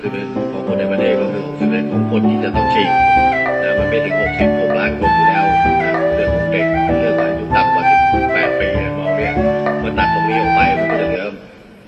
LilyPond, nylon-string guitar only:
\new Staff \with { instrumentName = "Nylon-string guitar" } { \time 2/4 \key c \lydian \tempo 4 = 96 c8 <c' e' g'>8 g,8 <c' e' g'>8 | d8 <a d' fis'>8 a,8 <a d' fis'>8 | c4 <c' e' g'>4 | d4 <a d' fis'>4 |
e4 <b e' g'>4 | e4 <b e' g'>4 | c4 <c' e' g'>4 | d4 <a d' fis'>4 |
e4 <b e' g'>4 | }